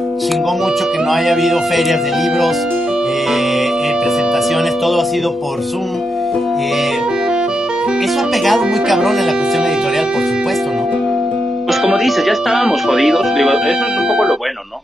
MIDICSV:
0, 0, Header, 1, 3, 480
1, 0, Start_track
1, 0, Tempo, 766284
1, 2521, Time_signature, 12, 3, 24, 8
1, 9006, End_track
2, 0, Start_track
2, 0, Title_t, "Harmonica"
2, 0, Program_c, 0, 22
2, 377, Note_on_c, 0, 74, 97
2, 603, Note_off_c, 0, 74, 0
2, 610, Note_on_c, 0, 77, 101
2, 1304, Note_off_c, 0, 77, 0
2, 1330, Note_on_c, 0, 79, 78
2, 1574, Note_on_c, 0, 77, 82
2, 1583, Note_off_c, 0, 79, 0
2, 1805, Note_on_c, 0, 74, 75
2, 1814, Note_off_c, 0, 77, 0
2, 2036, Note_off_c, 0, 74, 0
2, 2045, Note_on_c, 0, 69, 57
2, 2045, Note_on_c, 0, 71, 57
2, 2045, Note_on_c, 0, 74, 82
2, 2100, Note_off_c, 0, 71, 0
2, 2101, Note_off_c, 0, 69, 0
2, 2276, Note_off_c, 0, 74, 0
2, 2289, Note_on_c, 0, 74, 104
2, 3220, Note_off_c, 0, 74, 0
2, 4206, Note_on_c, 0, 74, 85
2, 4315, Note_off_c, 0, 74, 0
2, 4332, Note_on_c, 0, 70, 78
2, 4442, Note_on_c, 0, 67, 77
2, 4451, Note_off_c, 0, 70, 0
2, 4562, Note_on_c, 0, 65, 84
2, 4571, Note_off_c, 0, 67, 0
2, 4673, Note_off_c, 0, 65, 0
2, 4686, Note_on_c, 0, 74, 89
2, 4796, Note_off_c, 0, 74, 0
2, 4816, Note_on_c, 0, 70, 82
2, 4921, Note_off_c, 0, 70, 0
2, 4932, Note_on_c, 0, 67, 81
2, 5039, Note_off_c, 0, 67, 0
2, 5056, Note_on_c, 0, 65, 80
2, 5176, Note_on_c, 0, 74, 74
2, 5186, Note_off_c, 0, 65, 0
2, 5281, Note_off_c, 0, 74, 0
2, 5285, Note_on_c, 0, 70, 81
2, 5402, Note_on_c, 0, 67, 77
2, 5411, Note_off_c, 0, 70, 0
2, 5514, Note_off_c, 0, 67, 0
2, 5539, Note_on_c, 0, 60, 58
2, 5539, Note_on_c, 0, 62, 58
2, 5539, Note_on_c, 0, 65, 83
2, 5578, Note_off_c, 0, 62, 0
2, 5583, Note_off_c, 0, 60, 0
2, 5643, Note_on_c, 0, 67, 108
2, 5653, Note_off_c, 0, 65, 0
2, 7060, Note_off_c, 0, 67, 0
2, 7326, Note_on_c, 0, 72, 64
2, 7326, Note_on_c, 0, 76, 64
2, 7326, Note_on_c, 0, 79, 92
2, 7367, Note_off_c, 0, 72, 0
2, 7378, Note_off_c, 0, 76, 0
2, 7559, Note_off_c, 0, 79, 0
2, 7569, Note_on_c, 0, 74, 82
2, 7800, Note_off_c, 0, 74, 0
2, 7807, Note_on_c, 0, 79, 91
2, 8048, Note_on_c, 0, 74, 86
2, 8057, Note_off_c, 0, 79, 0
2, 8280, Note_off_c, 0, 74, 0
2, 8289, Note_on_c, 0, 79, 120
2, 9006, Note_off_c, 0, 79, 0
2, 9006, End_track
3, 0, Start_track
3, 0, Title_t, "Steel-string acoustic guitar"
3, 0, Program_c, 1, 25
3, 0, Note_on_c, 1, 43, 66
3, 0, Note_on_c, 1, 59, 51
3, 0, Note_on_c, 1, 65, 57
3, 0, Note_on_c, 1, 71, 62
3, 82, Note_off_c, 1, 43, 0
3, 133, Note_off_c, 1, 65, 0
3, 136, Note_on_c, 1, 65, 55
3, 378, Note_on_c, 1, 55, 66
3, 618, Note_off_c, 1, 59, 0
3, 621, Note_on_c, 1, 59, 59
3, 802, Note_off_c, 1, 55, 0
3, 849, Note_off_c, 1, 65, 0
3, 852, Note_on_c, 1, 65, 58
3, 1092, Note_on_c, 1, 43, 70
3, 1094, Note_off_c, 1, 59, 0
3, 1096, Note_on_c, 1, 59, 58
3, 1098, Note_off_c, 1, 65, 0
3, 1101, Note_on_c, 1, 65, 60
3, 1106, Note_off_c, 1, 71, 0
3, 1108, Note_on_c, 1, 71, 67
3, 1337, Note_off_c, 1, 59, 0
3, 1339, Note_on_c, 1, 59, 53
3, 1519, Note_off_c, 1, 43, 0
3, 1565, Note_off_c, 1, 65, 0
3, 1567, Note_on_c, 1, 62, 53
3, 1693, Note_off_c, 1, 62, 0
3, 1693, Note_on_c, 1, 65, 47
3, 1812, Note_on_c, 1, 55, 58
3, 2049, Note_off_c, 1, 59, 0
3, 2052, Note_on_c, 1, 59, 61
3, 2239, Note_off_c, 1, 55, 0
3, 2284, Note_off_c, 1, 65, 0
3, 2292, Note_on_c, 1, 65, 54
3, 2526, Note_on_c, 1, 43, 62
3, 2528, Note_off_c, 1, 59, 0
3, 2530, Note_on_c, 1, 59, 54
3, 2532, Note_off_c, 1, 65, 0
3, 2535, Note_on_c, 1, 65, 59
3, 2540, Note_off_c, 1, 71, 0
3, 2543, Note_on_c, 1, 71, 59
3, 2774, Note_off_c, 1, 59, 0
3, 2776, Note_on_c, 1, 59, 55
3, 2956, Note_off_c, 1, 43, 0
3, 3015, Note_off_c, 1, 65, 0
3, 3017, Note_on_c, 1, 65, 57
3, 3249, Note_on_c, 1, 55, 64
3, 3490, Note_off_c, 1, 59, 0
3, 3492, Note_on_c, 1, 59, 63
3, 3677, Note_off_c, 1, 55, 0
3, 3720, Note_off_c, 1, 65, 0
3, 3723, Note_on_c, 1, 65, 57
3, 3958, Note_on_c, 1, 43, 78
3, 3966, Note_off_c, 1, 59, 0
3, 3967, Note_off_c, 1, 65, 0
3, 3968, Note_on_c, 1, 59, 55
3, 3969, Note_on_c, 1, 65, 57
3, 3973, Note_off_c, 1, 71, 0
3, 3975, Note_on_c, 1, 71, 69
3, 4205, Note_off_c, 1, 59, 0
3, 4207, Note_on_c, 1, 59, 57
3, 4392, Note_off_c, 1, 43, 0
3, 4446, Note_off_c, 1, 65, 0
3, 4448, Note_on_c, 1, 65, 56
3, 4684, Note_on_c, 1, 55, 57
3, 4921, Note_off_c, 1, 59, 0
3, 4923, Note_on_c, 1, 59, 59
3, 5115, Note_off_c, 1, 55, 0
3, 5158, Note_off_c, 1, 65, 0
3, 5160, Note_on_c, 1, 62, 58
3, 5273, Note_off_c, 1, 62, 0
3, 5273, Note_on_c, 1, 65, 47
3, 5394, Note_off_c, 1, 65, 0
3, 5394, Note_on_c, 1, 43, 66
3, 5396, Note_off_c, 1, 59, 0
3, 5399, Note_on_c, 1, 59, 57
3, 5403, Note_on_c, 1, 65, 58
3, 5421, Note_off_c, 1, 71, 0
3, 5637, Note_off_c, 1, 59, 0
3, 5640, Note_on_c, 1, 59, 59
3, 5831, Note_off_c, 1, 43, 0
3, 5881, Note_off_c, 1, 65, 0
3, 5884, Note_on_c, 1, 65, 58
3, 6121, Note_on_c, 1, 55, 66
3, 6355, Note_off_c, 1, 59, 0
3, 6357, Note_on_c, 1, 59, 58
3, 6555, Note_off_c, 1, 55, 0
3, 6594, Note_off_c, 1, 65, 0
3, 6596, Note_on_c, 1, 65, 57
3, 6832, Note_on_c, 1, 43, 71
3, 6837, Note_off_c, 1, 59, 0
3, 6840, Note_off_c, 1, 65, 0
3, 6840, Note_on_c, 1, 59, 62
3, 6843, Note_on_c, 1, 65, 62
3, 7078, Note_off_c, 1, 59, 0
3, 7086, Note_on_c, 1, 59, 57
3, 7271, Note_off_c, 1, 43, 0
3, 7311, Note_off_c, 1, 65, 0
3, 7318, Note_on_c, 1, 65, 59
3, 7558, Note_on_c, 1, 55, 59
3, 7793, Note_off_c, 1, 59, 0
3, 7801, Note_on_c, 1, 59, 55
3, 7994, Note_off_c, 1, 55, 0
3, 8036, Note_off_c, 1, 65, 0
3, 8043, Note_on_c, 1, 65, 56
3, 8255, Note_off_c, 1, 59, 0
3, 8256, Note_off_c, 1, 65, 0
3, 8279, Note_on_c, 1, 43, 64
3, 8285, Note_on_c, 1, 59, 59
3, 8288, Note_on_c, 1, 65, 57
3, 8294, Note_on_c, 1, 71, 60
3, 8519, Note_off_c, 1, 59, 0
3, 8526, Note_on_c, 1, 59, 54
3, 8716, Note_off_c, 1, 43, 0
3, 8755, Note_off_c, 1, 65, 0
3, 8763, Note_on_c, 1, 65, 54
3, 9006, Note_off_c, 1, 59, 0
3, 9006, Note_off_c, 1, 65, 0
3, 9006, Note_off_c, 1, 71, 0
3, 9006, End_track
0, 0, End_of_file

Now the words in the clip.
chingó mucho que no haya habido ferias de libros, eh, eh, presentaciones, todo ha sido por Zoom. Eso ha pegado muy cabrón en la cuestión editorial, por supuesto, ¿no? Pues como dices, ya estábamos jodidos. Digo, eso es un poco lo bueno, ¿no?